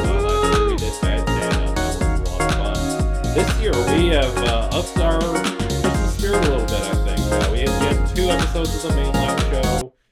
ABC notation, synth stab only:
X:1
M:4/4
L:1/16
Q:"Swing 16ths" 1/4=122
K:Bbm
V:1 name="Synth stab"
[F,DABf] z2 [F,DABb] z4 [F,DABe]2 [F,DABb] [F,DABe]3 [E,EGdg] z | [E,EGdf] z2 [E,EGdf]8 [E,EGdf] z2 [G,DGBg] [G,DGBa] | [G,DGBf] z2 [G,DGBa] z4 [G,DGBe]2 z [G,DGBg] z3 [DGBe] | [F,EAcf] z2 [F,EAcf]8 [F,EAcf] z2 [F,DABa] [F,DABb] |
[F,DABf] z2 [F,DABb] z4 [F,DABe]2 [F,DABb] [F,DABe]3 [E,EGdg] z |]